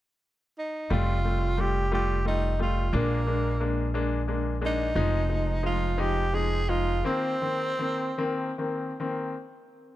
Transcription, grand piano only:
0.90 G3 A3 F4
1.25 G3 A3 F4
1.58 G3 A3 F4
1.92 G3 A3 F4
2.25 G3 A3 F4
2.59 G3 A3 F4
2.93 G#3 A#3 D4
3.26 G#3 A#3 D4
3.60 G#3 A#3 D4
3.94 G#3 A#3 D4
4.28 G#3 A#3 D4
4.61 G#3 A#3 D4
4.95 F3 G#3 D#4
5.29 F3 G#3 D#4
5.63 F3 G#3 D#4
5.98 F3 G#3 D#4
6.33 F3 G#3 D#4
6.69 F3 G#3 D#4
7.04 D#3 A#3 C4
7.41 D#3 A#3 C4
7.79 D#3 A#3 C4
8.18 D#3 A#3 C4
8.58 D#3 A#3 C4
9.00 D#3 A#3 C4

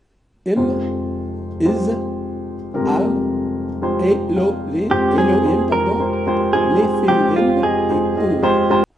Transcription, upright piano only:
0.56 F1 F2 G#3 F4 G4 C5
1.65 G#3 F4 G4 C5
2.74 F1 F2 G3 F4 G4 A#4
2.80 G#3
3.82 G#3 F4 G4 C5
4.36 F5
4.90 F1 F2 G#3 F4 G4 C5
5.17 G#3 F4 C5
5.45 G#3 F4 G4 C5
5.72 G#3 F4 G4 A#4
5.99 G#3 F4 G4 C5
6.27 G#3 F4 G4 C5
6.53 G#3 F4 G4 C5
6.80 G#3 F4 G4 C5
7.08 F1 F2 G#3 F4 G4 C5
7.35 G#3 F4 G4 C5
7.63 G#3 F4 G4 D#5
7.89 G#3 F4 G4 C5
8.16 G#3 F4 G4 D#5
8.43 G#3 F4 G4 C5
8.70 G#3 F4 G4 C5

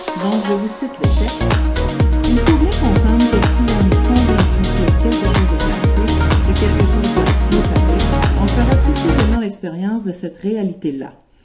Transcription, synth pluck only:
0.08 D#4
0.21 F#3
0.32 F#3
0.45 C#4
1.04 C#5
1.17 D#4
1.28 D#4
1.41 C#5
1.52 D#4
1.65 D#4
1.76 B4
1.89 D#4
2.00 A#4
2.13 D#4
2.24 D#4
2.37 A#4
2.96 A#4
3.09 D#4
3.20 D#4
3.33 A#4
3.44 D#4
3.57 D#4
3.68 G#4
3.81 D#4
3.92 G#4
4.05 D#4
4.16 D#4
4.29 F#4
4.88 C#5
5.01 D#4
5.12 D#4
5.25 C#5
5.36 D#4
5.49 D#4
5.60 B4
5.73 D#4
5.84 A#4
5.97 D#4
6.08 D#4
6.21 A#4
6.80 F#4
6.93 A#3
7.04 A#3
7.17 F#4
7.28 A#3
7.41 A#3
7.52 F4
7.65 A#3
7.76 D#4
7.89 A#3
8.00 A#3
8.13 C#4
8.72 A#4
8.85 C#4
8.96 C#4
9.09 A#4
9.20 C#4
9.33 C#4

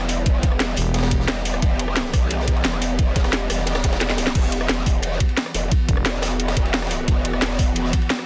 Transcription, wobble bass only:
Already playing: E1
1.28 E1
1.62 E1
2.14 B1
2.65 E1
3.50 E1
3.84 E1
4.35 E1
4.69 E1
5.54 E1
6.06 E1
6.57 E1
7.08 E1
7.42 E1

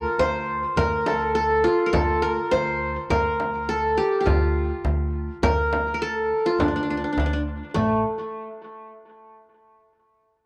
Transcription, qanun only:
Already playing: F4 A#4
0.19 C5
0.77 A#4
1.06 A4
1.35 A4
1.64 F4
1.86 A#4
1.93 A4
2.22 A#4
2.51 C5
3.10 A#4
3.69 A4
3.97 G4
4.21 G4
4.26 F4
5.43 A#4
5.94 A#4
6.02 A4
6.46 F4
6.60 D4
6.68 D4
6.76 D4
6.83 D4
6.90 D4
6.97 D4
7.04 D4
7.13 D4
7.20 D4
7.26 D4
7.33 D4
7.74 A3

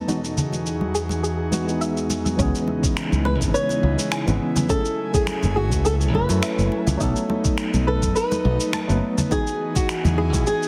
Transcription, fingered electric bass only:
2.39 C#2
3.12 C#2
3.41 G#1
3.83 C#2
4.28 G#1
5.43 F#1
5.72 C#2
6.14 F#1
6.29 F#2
6.58 F#1
6.87 C#2
7.00 B1
7.74 B1
8.03 F#1
8.45 B1
8.89 F#1
10.04 E2
10.34 B1

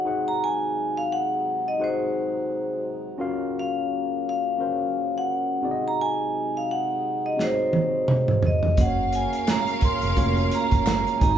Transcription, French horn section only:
Already playing: F#3
0.09 C3 G#3 D#4
3.21 C#3 A#3 C#4
5.64 C3 G#3 D#4
8.79 C#3 A#3 C#4
11.23 C3 G#3 D#4

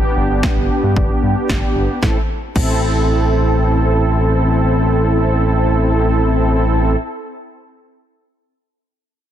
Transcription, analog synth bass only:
0.17 G1
0.30 G1
0.57 G1
0.83 G2
0.96 G1
1.23 G2
1.49 G1
1.76 G1
2.03 A1
2.56 A1

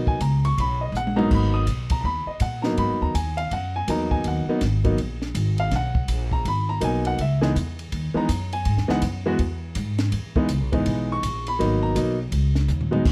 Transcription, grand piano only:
Already playing: F#3 A#3 B3 D#4
0.08 G#5
0.21 A#5
0.45 C#6
0.60 B5
0.81 D#5
0.97 F#5
1.16 G#2 F#3 A#3 B3 D#4 A#5
1.34 B5
1.54 D#6
1.91 A#5
2.01 A#5
2.05 B5
2.27 D#5
2.42 F#5
2.62 F#3 A#3 B3 D#4 A#5
2.78 B5
3.02 A#5
3.15 G#5
3.37 F5
3.53 F#5
3.76 G#5
3.88 F#3 A#3 B3 D#4 A#5
4.11 G#5
4.28 F#5
4.49 F#3 A#3 B3 D#4
4.84 F#3 A#3 B3 D#4
5.60 F5
5.76 F#5
6.33 A#5
6.48 B5
6.69 A#5
6.80 F#3 A#3 B3 D#4 G#5
7.07 F#5
7.21 E5
7.41 E3 G#3 B3 D#4 G#4
8.14 E3 G#3 B3 D#4 A#5
8.53 G#5
8.88 E3 G#3 B3 D#4 F#5
9.26 E3 G#3 B3 F#4
10.36 E3 G#3 B3 D#4
10.72 E3 G#3 B3 D#4
11.12 C#6
11.48 B5
11.59 F#3 A#3 B3 D#4
11.83 A#5
11.95 F#3 A#3 B3 D#4
12.91 F#3 G#3 B3 D#4

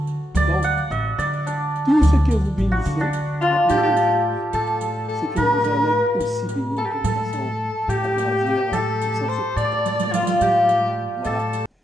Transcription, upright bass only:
Already playing: D3
0.35 D2
0.90 A1
1.19 D3
2.02 D2
2.58 A1
2.86 D3
3.70 A2
4.54 A2
5.38 A2
6.20 A2
7.04 A2
7.88 A2
8.72 A2
9.56 A2
10.41 A2
11.25 A2

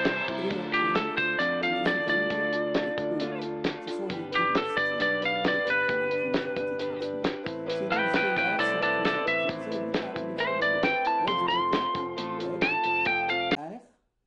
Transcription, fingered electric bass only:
Already playing: C2
0.28 C2
0.51 D2
1.18 D2
1.40 F2
2.07 D2
2.31 D2
2.98 D2
4.10 G1
4.78 G1
5.00 B1
5.67 G1
5.89 G1
6.57 G1
7.46 A1
8.37 A1
8.58 C2
9.27 A1
9.49 A1
10.17 A1
11.28 F1
11.95 F1
12.18 A1
12.85 F1
13.06 F1

